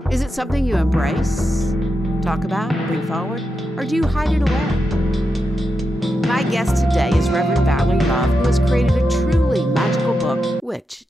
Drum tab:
CC |----------------|----------------|x---------------|
HH |xxxxxxxxxxxxx-xx|xxxxxxxxxxxxx-xx|xxxxxxxxxxxxxxxx|
TB |xx-xxx-xxx-xxx-x|xx-xxx-xxx-xxx-x|xx-xxx-xxx-xxx-x|
SD |----o-------o---|----o-------o---|----o-------o---|
BD |----------------|----------------|o-------o-o-----|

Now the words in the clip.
Is it something you embrace, talk about, bring forward, or do you hide it away? My guest today is Reverend Valerie Love, who has created a truly magical book, Witch,